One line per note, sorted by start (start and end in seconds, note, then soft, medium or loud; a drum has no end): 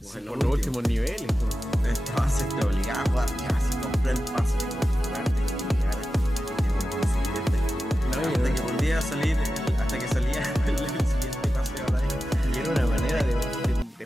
0.41 2.16 F#2 medium
0.41 3.90 C#3 medium
0.41 2.16 A3 medium
0.41 3.90 E4 medium
0.41 5.66 G#4 medium
0.41 kick loud
0.41 closed hi-hat medium
0.52 closed hi-hat soft
0.63 closed hi-hat medium
0.74 closed hi-hat medium
0.85 kick loud
0.85 closed hi-hat medium
0.96 closed hi-hat soft
1.07 closed hi-hat medium
1.18 closed hi-hat soft
1.29 kick loud
1.29 closed hi-hat medium
1.40 closed hi-hat soft
1.51 closed hi-hat medium
1.62 closed hi-hat soft
1.73 kick loud
1.73 closed hi-hat soft
1.84 closed hi-hat soft
1.95 closed hi-hat medium
2.06 closed hi-hat soft
2.17 3.92 C#2 medium
2.17 5.67 B3 medium
2.17 kick loud
2.17 closed hi-hat medium
2.28 closed hi-hat soft
2.39 closed hi-hat medium
2.51 closed hi-hat soft
2.61 kick loud
2.61 closed hi-hat soft
2.73 closed hi-hat soft
2.84 closed hi-hat medium
2.95 closed hi-hat soft
3.06 kick loud
3.06 closed hi-hat soft
3.17 closed hi-hat soft
3.28 closed hi-hat medium
3.39 closed hi-hat soft
3.50 kick loud
3.50 closed hi-hat soft
3.61 closed hi-hat soft
3.72 closed hi-hat medium
3.83 closed hi-hat soft
3.94 5.69 A2 medium
3.94 5.69 E3 medium
3.94 5.69 C#4 medium
3.94 kick loud
3.94 closed hi-hat soft
4.05 closed hi-hat soft
4.16 closed hi-hat medium
4.27 closed hi-hat soft
4.38 kick loud
4.38 closed hi-hat soft
4.49 closed hi-hat soft
4.60 closed hi-hat medium
4.71 closed hi-hat soft
4.82 kick loud
4.82 closed hi-hat soft
4.93 closed hi-hat soft
5.04 closed hi-hat medium
5.15 closed hi-hat soft
5.26 kick loud
5.26 closed hi-hat soft
5.37 closed hi-hat soft
5.48 closed hi-hat medium
5.59 closed hi-hat soft
5.70 9.20 F#2 medium
5.70 10.96 F#3 medium
5.70 7.45 A3 medium
5.70 7.45 E4 medium
5.70 7.45 G#4 medium
5.70 kick loud
5.70 closed hi-hat soft
5.81 closed hi-hat soft
5.92 closed hi-hat medium
6.03 closed hi-hat soft
6.14 kick loud
6.14 closed hi-hat soft
6.25 closed hi-hat soft
6.36 closed hi-hat medium
6.48 closed hi-hat soft
6.59 kick loud
6.59 closed hi-hat soft
6.70 closed hi-hat soft
6.81 closed hi-hat medium
6.92 closed hi-hat soft
7.03 kick loud
7.03 closed hi-hat soft
7.14 closed hi-hat soft
7.25 closed hi-hat medium
7.36 closed hi-hat soft
7.47 10.96 A3 medium
7.47 9.21 E4 medium
7.47 10.96 C#5 medium
7.47 kick loud
7.47 closed hi-hat soft
7.58 closed hi-hat soft
7.69 closed hi-hat medium
7.80 closed hi-hat soft
7.91 kick loud
7.91 closed hi-hat soft
8.02 closed hi-hat soft
8.13 closed hi-hat medium
8.24 closed hi-hat soft
8.35 kick loud
8.35 closed hi-hat soft
8.46 closed hi-hat soft
8.57 closed hi-hat medium
8.68 closed hi-hat soft
8.79 kick loud
8.79 closed hi-hat soft
8.90 closed hi-hat soft
9.01 closed hi-hat medium
9.12 closed hi-hat soft
9.23 10.98 B2 medium
9.23 10.98 D4 medium
9.23 kick loud
9.23 closed hi-hat soft
9.34 closed hi-hat soft
9.45 closed hi-hat medium
9.56 closed hi-hat soft
9.67 kick loud
9.67 closed hi-hat soft
9.78 closed hi-hat soft
9.89 closed hi-hat medium
10.00 closed hi-hat soft
10.11 kick loud
10.11 closed hi-hat soft
10.22 closed hi-hat soft
10.33 closed hi-hat medium
10.45 closed hi-hat soft
10.56 kick loud
10.56 closed hi-hat soft
10.67 closed hi-hat soft
10.78 closed hi-hat medium
10.89 closed hi-hat soft
11.00 12.74 C#2 medium
11.00 12.74 C#3 medium
11.00 13.82 G#3 medium
11.00 13.82 E4 medium
11.00 13.82 B4 medium
11.00 kick loud
11.00 closed hi-hat medium
11.11 closed hi-hat soft
11.22 closed hi-hat medium
11.33 closed hi-hat medium
11.44 kick loud
11.44 closed hi-hat soft
11.55 closed hi-hat soft
11.66 closed hi-hat medium
11.77 closed hi-hat soft
11.88 kick loud
11.88 closed hi-hat soft
11.99 closed hi-hat soft
12.10 closed hi-hat medium
12.21 closed hi-hat medium
12.32 kick loud
12.32 closed hi-hat medium
12.43 closed hi-hat soft
12.54 closed hi-hat medium
12.65 closed hi-hat soft
12.76 13.82 E2 medium
12.76 13.82 B2 medium
12.76 kick loud
12.76 closed hi-hat soft
12.87 closed hi-hat soft
12.98 kick medium
12.98 closed hi-hat medium
13.09 closed hi-hat medium
13.20 kick loud
13.20 closed hi-hat medium
13.31 closed hi-hat soft
13.42 closed hi-hat medium
13.53 closed hi-hat soft
13.64 kick loud
13.64 closed hi-hat medium
13.75 closed hi-hat soft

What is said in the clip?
Pues, en los, últimos niveles. Pues. Entonces te obligaba a jugar, ya, si compré el pase, tengo que jugar, tengo que llegar a este nivel y tengo que conseguir esta skin. hasta que volvía a salir, el, hasta que salía el, siguiente pase de batalla. Y era una manera de, de,